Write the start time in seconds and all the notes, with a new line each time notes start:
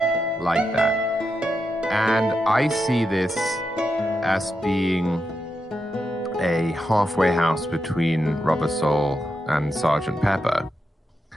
Already playing: C#4 E4 E5
0.14 E3
0.56 A3 F#5
0.78 E2 C#4 E5
1.20 E4
1.42 E3 C#5
1.83 C#4 B4
2.06 A2 E4 A4
2.49 C#4
2.71 E3 A4
3.29 A#4
3.35 E2 C#4 B4
3.77 E4 C#5
3.98 G#2
4.40 F#2
4.62 E2 G#4
5.05 B3
5.29 E3
5.71 G#3
5.93 B2 B3
6.34 G#4
6.57 E3
6.98 B3
7.20 E2 G#4
7.61 B3
7.83 E3
8.25 G#3
8.49 B2 B3
8.90 G#4
9.11 E3
9.53 B3
9.75 B2 F#4
10.17 D#4
10.37 D#3